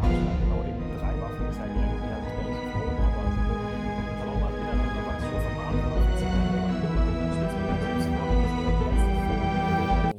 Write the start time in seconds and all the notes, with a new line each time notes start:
0.02 G#1 G#2 D#3 F3 B3 F4 G#4 B4 D#5 F5 F6, concert bass drum, taiko, crash, impact
0.27 G#1 B3 B4, taiko low
0.40 G#1 B3 B4, taiko
0.52 G#1 A#3 A#4
0.63 G#1 B3 B4
0.76 G#1 D#3 B3 D#4 B4 D#5 D#6
0.90 G#1 A#3 A#4
1.02 G#1 B3 B4, taiko
1.15 G#1 A#3 A#4
1.26 G#1 B3 B4
1.38 G#1 B3 B4, taiko
1.51 G#3 G#4 G#5 G#6
1.63 G#1 B3 B4
1.76 G#1 B3 B4, taiko
1.88 G#1 A#3 A#4
2.00 G#1 B3 B4
2.13 taiko low
2.24 G#1 B3 B4 B5 B6
2.37 G#1 B3 B4, taiko
2.49 G#1 A#3 A#4
2.74 G#1 B3 B4, taiko
2.86 G#1 A#3 A#4, taiko low
2.98 G#1 D#3 G#3 B3 G#4 B4 D#5 G#5 G#6, taiko
3.24 G#1 B3 B4, taiko low
3.36 G#1 B3 B4, taiko
3.48 G#1 A#3 A#4
3.59 G#1 B3 B4
3.71 G#1 B3 B4
3.83 G#1 A#3 A#4
3.97 G#1 B3 B4, taiko
4.09 G#1 A#3 A#4
4.22 G#1 B3 B4
4.34 G#1 B3 B4, taiko
4.46 G#3 G#4 G#5 G#6
4.59 G#1 B3 B4
4.72 G#1 B3 B4, taiko
4.84 G#1 A#3 A#4
4.97 G#1 B3 B4
5.09 taiko low
5.21 G#1 D#3 B3 D#4 B4 D#5 D#6
5.33 G#1 B3 B4, taiko
5.46 G#1 A#3 A#4
5.71 G#1 B3 B4, taiko
5.82 G#1 A#3 A#4, taiko low
5.94 E2 E3 F#3 B3 E4 F#4 B4 E5 F#5 F#6, taiko
6.20 E2 B3 B4, taiko low
6.32 E2 B3 B4, taiko
6.44 E2 A3 A4
6.57 E2 B3 B4
6.69 E2 E3 B3 E4 B4 E5 E6
6.82 E2 A3 A4
6.93 E2 B3 B4, taiko
7.07 E2 A3 A4
7.19 E2 B3 B4
7.31 E2 B3 B4, taiko
7.43 G3 G4 G5 G6
7.55 E2 B3 B4
7.68 E2 B3 B4, taiko
7.80 E2 A3 A4
7.92 E2 B3 B4
8.06 taiko low
8.17 E2 B3 B4 B5 B6
8.29 E2 B3 B4, taiko
8.42 E2 A3 A4
8.66 E2 B3 B4, taiko
8.79 E2 A3 A4, taiko low
8.91 E2 E3 G3 B3 E4 G4 B4 E5 G5 G6, taiko
9.16 E2 B3 B4, taiko low
9.28 E2 B3 B4, taiko
9.41 E2 A3 A4
9.53 E2 B3 B4
9.65 E2 B3 B4
9.78 E2 A3 A4
9.90 E2 B3 B4, taiko
10.02 E2 A3 A4